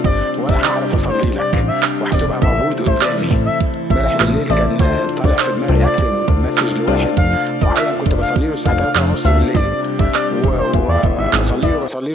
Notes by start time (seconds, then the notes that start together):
Already playing: C3
0.04 G1 G3 C4 D4 G4 C5 D5, kick, closed hi-hat
0.34 closed hi-hat
0.49 G1 C4 D4 G4 C5 D5 E5, kick
0.64 D5, clap, closed hi-hat
0.93 G1 C4 D4 G4 C5 D5, kick, closed hi-hat
1.08 C5
1.23 kick, closed hi-hat
1.38 D5
1.53 A1 C4 D4 G4 C5 F5, kick, closed hi-hat
1.68 E5
1.83 clap, closed hi-hat
2.12 E1 C4 D4 G4 C5 D5, kick, open hi-hat
2.42 A1 E3 A3 C4 E4 A4 C5 E5, kick, closed hi-hat
2.72 closed hi-hat
2.86 A1 C4 E4 A4 C5 E5, kick
3.01 D5, clap, closed hi-hat
3.31 A1 C4 E4 A4 C5 E5, kick, closed hi-hat
3.46 E5
3.61 kick, closed hi-hat
3.90 A1 C4 E4 A4 C5 E5, kick, closed hi-hat
4.20 A1, clap, closed hi-hat
4.50 A1 C4 E4 A4 C5 D5 E5, closed hi-hat
4.79 D2 A3 D4 F4 A4 C5 D5, kick, closed hi-hat
5.09 closed hi-hat
5.24 D2 D4 F4 A4 C5 D5, kick
5.39 C5, clap, closed hi-hat
5.68 C2 D4 F4 A4 C5 D5, closed hi-hat
5.83 D5
5.98 kick, closed hi-hat
6.28 D2 D4 F4 A4 C5 D5, kick, closed hi-hat
6.57 clap, closed hi-hat
6.87 C2 D4 F4 A4 C5 D5, closed hi-hat
7.17 F1 D4 F4 A4 C5 F5, kick, closed hi-hat
7.47 closed hi-hat
7.61 F1 D4 F4 A4 C5 D5, kick
7.76 E5, clap, closed hi-hat
8.06 F1 D4 F4 A4 C5 D5, kick, closed hi-hat
8.21 F5
8.36 kick, closed hi-hat
8.65 F1 D4 F4 A4 C5 D5 F5, kick, closed hi-hat
8.95 F1, clap, closed hi-hat
9.24 D2 D4 F4 A4 C5 E5 F5, closed hi-hat
9.54 G1 C3 G3 C4 D4 G4 C5 D5, kick, closed hi-hat
9.84 closed hi-hat
9.99 G1 C4 D4 G4 C5 D5 E5, kick
10.14 D5, clap, closed hi-hat
10.44 E1 C4 D4 G4 C5 E5, kick, closed hi-hat
10.59 C5
10.73 E1 B2 G#3 B3 E4 G#4 B4 E5, kick, closed hi-hat
10.88 E2 D5
11.03 E1 B3 E4 G#4 B4 E5, kick, closed hi-hat
11.18 G#1 E5
11.33 G#1, clap, closed hi-hat
11.62 E1 B3 E4 G#4 B4 D5 E5, kick, open hi-hat